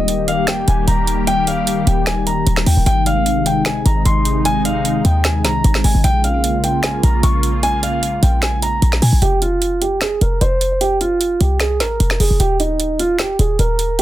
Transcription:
0.00 0.64 D#1 loud
0.00 6.00 D#3 medium
0.00 2.83 G3 medium
0.00 2.83 A#3 medium
0.00 2.83 G4 medium
0.00 0.26 D#5 medium
0.08 closed hi-hat medium
0.28 0.43 F5 medium
0.28 closed hi-hat medium
0.47 0.63 G5 medium
0.47 finger snap medium
0.47 snare loud
0.47 closed hi-hat medium
0.68 0.87 D#1 loud
0.68 0.83 G#5 medium
0.68 closed hi-hat medium
0.87 1.83 D#1 loud
0.87 1.25 A#5 medium
0.87 closed hi-hat medium
1.07 closed hi-hat medium
1.27 1.43 G5 loud
1.27 closed hi-hat medium
1.47 1.85 F5 medium
1.47 closed hi-hat medium
1.67 closed hi-hat medium
1.87 2.44 D#1 loud
1.87 2.02 G5 medium
1.87 closed hi-hat medium
2.06 2.22 G#5 medium
2.06 finger snap medium
2.06 snare loud
2.06 closed hi-hat medium
2.27 2.64 A#5 medium
2.27 closed hi-hat medium
2.47 2.66 D#1 loud
2.47 closed hi-hat medium
2.56 finger snap medium
2.56 snare medium
2.66 2.77 D#2 loud
2.66 2.82 G5 medium
2.66 open hi-hat medium
2.77 2.86 D#1 loud
2.86 3.82 G#1 loud
2.86 6.01 C3 medium
2.86 9.18 G#3 medium
2.86 6.01 D#4 medium
2.86 3.02 G5 loud
2.86 closed hi-hat medium
3.06 3.44 F5 medium
3.06 closed hi-hat medium
3.26 closed hi-hat medium
3.46 3.62 G5 medium
3.46 closed hi-hat medium
3.65 3.81 G#5 medium
3.65 finger snap loud
3.65 snare loud
3.65 closed hi-hat medium
3.85 4.05 G#1 loud
3.85 4.01 A#5 medium
3.85 closed hi-hat medium
4.05 5.01 G#1 loud
4.05 4.43 C6 medium
4.05 closed hi-hat medium
4.25 closed hi-hat medium
4.45 4.61 G#5 loud
4.45 closed hi-hat medium
4.65 5.02 F5 medium
4.65 closed hi-hat medium
4.85 closed hi-hat medium
5.05 5.46 D#2 loud
5.05 5.20 G5 medium
5.05 closed hi-hat medium
5.24 5.40 G#5 medium
5.24 finger snap medium
5.24 snare loud
5.24 closed hi-hat medium
5.44 5.63 C2 loud
5.44 5.82 A#5 medium
5.44 snare medium
5.44 closed hi-hat medium
5.64 5.83 G#1 loud
5.64 closed hi-hat medium
5.74 finger snap medium
5.74 snare medium
5.84 5.94 G#1 loud
5.84 6.00 G#5 medium
5.84 open hi-hat medium
5.95 6.03 G#1 loud
6.04 6.99 A#1 loud
6.04 9.19 C#3 medium
6.04 9.19 A#3 medium
6.04 9.19 F4 loud
6.04 6.20 G5 loud
6.04 closed hi-hat medium
6.24 6.61 F5 medium
6.24 closed hi-hat medium
6.44 closed hi-hat medium
6.64 6.79 G5 medium
6.64 closed hi-hat medium
6.83 6.99 G#5 medium
6.83 finger snap loud
6.83 snare loud
6.83 closed hi-hat medium
7.03 7.23 A#1 loud
7.03 7.19 A#5 medium
7.03 closed hi-hat medium
7.23 8.19 A#1 loud
7.23 7.61 C#6 medium
7.23 closed hi-hat medium
7.43 closed hi-hat medium
7.63 7.79 G#5 loud
7.63 closed hi-hat medium
7.83 8.20 F5 medium
7.83 closed hi-hat medium
8.03 closed hi-hat medium
8.23 8.80 A#1 loud
8.23 8.38 G5 medium
8.23 closed hi-hat medium
8.42 8.58 G#5 medium
8.42 finger snap medium
8.42 snare loud
8.42 closed hi-hat medium
8.62 9.00 A#5 medium
8.62 closed hi-hat medium
8.82 9.01 A#1 loud
8.82 closed hi-hat medium
8.92 finger snap medium
8.92 snare medium
9.02 9.12 A#2 loud
9.02 9.18 G#5 medium
9.02 open hi-hat medium
9.13 9.21 A#1 loud
9.22 10.17 F1 loud
9.22 9.38 G4 loud
9.22 closed hi-hat medium
9.42 9.79 F4 medium
9.42 closed hi-hat medium
9.62 closed hi-hat medium
9.81 9.97 G4 medium
9.81 closed hi-hat medium
10.01 10.17 G#4 medium
10.01 finger snap medium
10.01 snare loud
10.01 closed hi-hat medium
10.21 10.40 F1 loud
10.21 10.37 A#4 medium
10.21 closed hi-hat medium
10.41 11.37 F1 loud
10.41 10.79 C5 medium
10.41 closed hi-hat medium
10.61 closed hi-hat medium
10.81 10.96 G4 loud
10.81 closed hi-hat medium
11.01 11.38 F4 medium
11.01 closed hi-hat medium
11.21 closed hi-hat medium
11.41 11.82 C2 loud
11.41 11.56 G4 medium
11.41 closed hi-hat medium
11.60 11.76 G#4 medium
11.60 finger snap medium
11.60 snare loud
11.60 closed hi-hat medium
11.80 11.99 G#1 loud
11.80 12.18 A#4 medium
11.80 snare medium
11.80 closed hi-hat medium
12.00 12.19 F1 loud
12.00 closed hi-hat medium
12.10 finger snap medium
12.10 snare medium
12.20 12.30 F1 loud
12.20 12.36 G#4 medium
12.20 open hi-hat medium
12.31 12.40 F1 loud
12.40 13.35 D#1 loud
12.40 12.55 G4 loud
12.40 closed hi-hat medium
12.60 12.97 D#4 medium
12.60 closed hi-hat medium
12.80 closed hi-hat medium
12.99 13.15 F4 medium
12.99 closed hi-hat medium
13.19 13.35 G4 medium
13.19 finger snap medium
13.19 snare loud
13.19 closed hi-hat medium
13.39 13.58 D#1 loud
13.39 13.55 G#4 medium
13.39 closed hi-hat medium
13.59 14.02 D#1 loud
13.59 13.97 A#4 medium
13.59 closed hi-hat medium
13.79 closed hi-hat medium

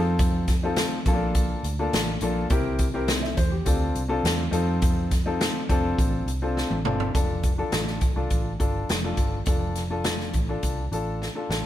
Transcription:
0.00 0.84 F2 loud
0.00 0.49 C4 medium
0.00 0.49 D#4 medium
0.00 0.49 F4 medium
0.00 0.53 A4 loud
0.19 kick loud
0.19 closed hi-hat medium
0.48 kick medium
0.48 snare soft
0.48 closed hi-hat medium
0.63 0.97 C4 medium
0.63 0.97 D#4 medium
0.63 0.97 F4 medium
0.63 0.97 A4 medium
0.76 snare loud
0.76 closed hi-hat medium
1.06 1.53 A#1 loud
1.06 1.64 A#3 medium
1.06 1.13 C#4 medium
1.06 1.65 F4 medium
1.06 1.65 A4 loud
1.06 kick loud
1.06 closed hi-hat medium
1.13 1.68 D4 medium
1.35 kick loud
1.35 closed hi-hat medium
1.63 1.87 D2 medium
1.63 closed hi-hat medium
1.79 2.12 A#3 medium
1.79 2.12 D4 medium
1.79 2.13 F4 medium
1.79 2.13 A4 medium
1.93 2.17 A1 medium
1.93 snare loud
1.93 closed hi-hat loud
2.21 2.45 A#1 medium
2.21 2.44 A#3 medium
2.21 2.45 D4 medium
2.21 2.44 F4 medium
2.21 2.45 A4 medium
2.21 closed hi-hat medium
2.50 3.33 C2 loud
2.50 2.84 C4 medium
2.50 2.84 E4 medium
2.50 2.85 G4 medium
2.50 2.85 A#4 loud
2.50 kick loud
2.50 closed hi-hat medium
2.79 kick loud
2.79 closed hi-hat medium
2.94 3.28 C4 medium
2.94 3.28 E4 medium
2.94 3.09 G4 medium
2.94 3.09 A#4 medium
3.08 snare loud
3.08 closed hi-hat medium
3.23 3.37 E5 medium
3.23 snare soft
3.37 3.61 E2 medium
3.37 3.51 C5 medium
3.37 kick loud
3.37 closed hi-hat medium
3.52 3.79 G4 medium
3.66 3.90 D2 loud
3.66 4.00 C4 medium
3.66 4.00 D4 medium
3.66 4.00 F4 medium
3.66 4.00 A4 medium
3.66 kick medium
3.66 closed hi-hat medium
3.95 4.19 C2 medium
3.95 closed hi-hat medium
4.08 4.43 C4 medium
4.08 4.43 D4 medium
4.08 4.44 F4 medium
4.08 4.43 A4 loud
4.23 4.47 E2 medium
4.23 snare loud
4.23 closed hi-hat medium
4.51 5.47 F2 medium
4.51 5.10 C4 medium
4.51 5.11 D#4 medium
4.51 5.11 F4 medium
4.51 5.11 A4 loud
4.51 closed hi-hat medium
4.82 kick loud
4.82 closed hi-hat medium
5.11 kick medium
5.11 snare soft
5.11 closed hi-hat medium
5.26 5.59 C4 medium
5.26 5.59 D#4 medium
5.26 5.60 F4 medium
5.26 5.60 A4 medium
5.41 snare loud
5.41 closed hi-hat medium
5.69 5.93 F1 medium
5.69 6.27 C4 medium
5.69 6.27 D4 medium
5.69 6.28 F4 medium
5.69 6.28 A4 loud
5.69 kick loud
5.69 closed hi-hat medium
5.98 6.22 A1 loud
5.98 kick loud
5.98 closed hi-hat medium
6.26 6.62 C2 medium
6.26 closed hi-hat medium
6.42 6.76 C4 medium
6.42 6.76 D4 medium
6.42 6.76 F4 medium
6.42 6.76 A4 medium
6.57 snare medium
6.70 6.82 A1 medium
6.70 high tom medium
6.85 7.09 G1 loud
6.85 7.08 C4 medium
6.85 7.08 D4 medium
6.85 7.08 F4 medium
6.85 7.08 A4 medium
6.85 mid tom medium
7.00 floor tom medium
7.14 7.62 F1 medium
7.14 7.48 D4 medium
7.14 7.48 F4 medium
7.14 7.49 A4 medium
7.14 kick loud
7.14 closed hi-hat medium
7.43 kick medium
7.43 closed hi-hat medium
7.58 8.03 D4 medium
7.58 8.03 F4 medium
7.58 8.03 A4 medium
7.72 8.08 A1 medium
7.72 snare loud
7.72 closed hi-hat medium
7.87 snare soft
8.01 kick loud
8.01 closed hi-hat medium
8.16 8.28 C2 medium
8.16 8.50 D4 medium
8.16 8.50 F4 medium
8.16 8.50 A4 medium
8.30 8.55 A1 medium
8.30 kick medium
8.30 closed hi-hat medium
8.59 8.83 G1 medium
8.59 8.93 D4 medium
8.59 8.93 F4 medium
8.59 8.94 A4 medium
8.59 kick medium
8.59 closed hi-hat medium
8.89 9.13 F1 medium
8.89 snare loud
8.89 closed hi-hat medium
9.04 9.38 D4 medium
9.04 9.38 F4 medium
9.04 9.38 A4 medium
9.17 9.41 G1 medium
9.17 kick medium
9.17 closed hi-hat medium
9.46 10.30 F1 loud
9.46 9.81 D4 medium
9.46 9.81 F4 medium
9.46 9.81 A4 medium
9.46 kick loud
9.46 closed hi-hat medium
9.76 snare soft
9.76 closed hi-hat medium
9.90 10.35 D4 medium
9.90 10.36 F4 medium
9.90 10.36 A4 medium
10.04 snare loud
10.04 closed hi-hat medium
10.20 snare soft
10.34 10.58 A1 medium
10.34 kick medium
10.34 closed hi-hat medium
10.49 10.83 D4 medium
10.49 10.83 F4 medium
10.49 10.83 A4 medium
10.63 10.87 C2 medium
10.63 kick medium
10.63 closed hi-hat medium
10.91 11.27 A1 medium
10.91 11.26 D4 medium
10.91 11.26 F4 medium
10.91 11.27 A4 medium
10.91 closed hi-hat medium
11.22 snare medium
11.35 11.66 D4 medium
11.35 11.66 F4 medium
11.35 11.66 A4 medium
11.49 11.62 A1 medium
11.49 snare medium

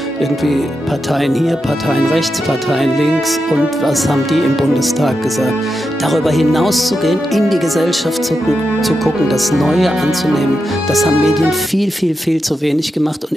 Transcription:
0.00 0.34 E2 soft
0.00 0.41 E3 soft
0.00 1.24 C#4 medium
0.00 0.41 E4 soft
0.00 0.35 A4 soft
0.00 0.41 A4 soft
0.00 0.30 C#5 soft
0.00 0.98 C#5 medium
0.17 0.38 E5 soft
0.37 1.61 E2 soft
0.37 0.82 B4 medium
0.60 0.94 B2 soft
0.80 1.15 E4 soft
0.80 1.25 G#4 medium
1.03 1.37 G#4 soft
1.23 1.64 F#4 medium
1.23 1.57 B4 soft
1.46 1.65 E5 soft
1.64 3.91 A2 medium
1.64 2.44 E4 medium
1.64 2.42 E4 medium
1.64 2.42 E5 medium
2.05 2.65 C#4 soft
2.41 2.81 F#4 medium
2.41 2.82 F#4 medium
2.41 3.03 A4 medium
2.41 2.79 F#5 medium
2.78 3.57 E4 medium
2.78 3.57 E5 medium
2.78 3.42 E5 soft
3.18 3.79 A4 soft
3.55 3.95 D4 medium
3.55 3.95 E4 soft
3.55 3.96 D5 medium
3.93 5.06 G#2 medium
3.93 4.68 C#4 medium
3.93 4.71 C#4 medium
3.93 4.71 C#5 medium
4.33 4.93 D4 soft
4.68 5.08 B3 medium
4.68 5.09 B3 medium
4.68 5.05 E4 soft
4.68 5.08 B4 medium
4.68 5.05 B4 soft
5.07 6.19 A2 medium
5.07 5.85 A3 medium
5.07 5.84 A3 medium
5.07 5.84 A4 medium
5.48 6.08 C#4 soft
5.83 6.22 C#4 medium
5.83 6.21 C#4 medium
5.83 6.18 E4 soft
5.83 6.19 A4 soft
5.83 6.18 C#5 medium
6.19 8.37 E2 medium
6.19 6.93 B3 medium
6.19 6.94 B4 medium
6.59 7.17 B3 soft
6.92 7.31 D4 medium
6.92 7.32 D4 medium
6.92 7.53 G#4 medium
6.92 7.31 D5 medium
7.30 8.03 C#4 medium
7.30 8.05 C#4 medium
7.30 8.06 C#5 medium
7.30 7.89 E5 medium
7.68 8.26 G#4 soft
8.03 8.42 B3 medium
8.03 8.40 B3 medium
8.03 8.41 E4 medium
8.03 8.41 B4 medium
8.40 9.49 D#2 medium
8.40 9.13 A3 medium
8.40 9.16 A3 medium
8.40 9.14 A4 medium
8.78 9.37 B3 medium
9.13 9.51 G#3 medium
9.13 9.54 G#3 medium
9.13 9.49 F#4 soft
9.13 9.54 G#4 medium
9.13 9.48 B4 medium
9.52 10.66 E2 medium
9.52 10.32 F#3 loud
9.52 10.32 F#3 medium
9.52 10.32 F#4 medium
9.90 10.54 B3 soft
10.30 10.71 G#3 medium
10.30 10.69 G#3 medium
10.30 10.66 E4 soft
10.30 10.69 G#4 medium
10.30 10.66 G#4 soft
10.69 11.66 F#2 medium
10.69 11.42 G#4 medium
10.69 11.45 G#4 loud
10.69 11.44 G#5 medium
11.08 11.66 A3 medium
11.43 11.66 F#4 medium
11.43 11.66 F#5 medium

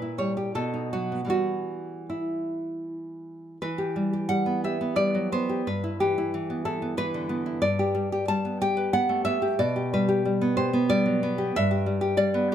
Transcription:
0.00 0.52 A#2 medium
0.00 0.54 E4 soft
0.00 0.16 B4 medium
0.18 0.54 G3 soft
0.18 0.36 C#5 medium
0.37 0.54 G4 soft
0.55 1.27 B2 medium
0.55 0.90 A4 medium
0.74 1.28 D#4 soft
0.93 1.24 F#3 soft
0.93 1.29 F#4 medium
1.12 1.26 B3 soft
1.25 3.57 E3 soft
1.25 3.58 G3 soft
1.25 3.59 B3 soft
1.30 2.06 F#4 medium
2.10 2.85 E4 soft
3.62 5.62 E3 soft
3.62 4.28 B4 medium
3.78 4.12 G4 soft
3.96 4.28 G3 soft
4.13 4.63 G4 soft
4.29 4.95 G3 soft
4.29 4.63 F#5 medium
4.46 4.80 B3 soft
4.64 5.48 G4 soft
4.64 4.96 E5 medium
4.81 5.31 B3 soft
4.96 5.65 G3 soft
4.96 5.30 D5 medium
5.15 5.66 F#3 soft
5.32 5.66 B3 soft
5.32 5.65 C5 medium
5.49 5.66 G4 soft
5.67 7.60 G2 soft
5.67 5.99 B4 medium
5.84 6.17 E4 soft
6.00 6.33 E3 soft
6.00 6.64 G4 medium
6.18 6.64 E4 medium
6.34 6.96 E3 soft
6.50 6.81 B3 soft
6.65 7.45 E4 soft
6.65 6.97 A4 medium
6.82 7.28 B3 soft
6.97 7.64 E3 medium
6.97 7.61 B4 medium
7.14 7.64 D3 soft
7.29 7.63 B3 medium
7.46 7.63 E4 soft
7.62 9.56 G2 soft
7.62 8.26 D5 medium
7.79 8.11 G4 medium
7.95 8.27 G3 soft
8.12 8.28 G4 medium
8.28 8.76 G3 medium
8.28 8.60 A5 loud
8.45 8.92 B3 soft
8.62 9.41 G4 soft
8.62 8.93 G5 medium
8.77 9.60 B4 medium
8.93 9.25 B3 medium
8.93 9.24 F#5 loud
9.09 9.60 A3 soft
9.25 9.41 B3 medium
9.25 9.58 E5 medium
9.42 9.60 G4 medium
9.59 11.50 B2 medium
9.59 9.92 D5 medium
9.76 10.07 G4 medium
9.93 10.24 G3 medium
9.93 10.55 B4 medium
10.09 10.57 G4 medium
10.25 10.88 G3 medium
10.41 10.72 B3 medium
10.57 11.37 G4 medium
10.57 10.88 C5 medium
10.73 11.22 B3 medium
10.89 11.54 G3 medium
10.89 11.52 D5 loud
11.06 11.54 F#3 medium
11.23 11.55 B3 medium
11.38 11.54 G4 medium
11.56 12.55 G2 medium
11.56 12.16 E5 loud
11.71 12.00 G4 medium
11.86 12.16 G3 medium
12.01 12.51 G4 medium
12.17 12.55 G3 medium
12.17 12.55 D5 loud
12.34 12.55 B3 medium

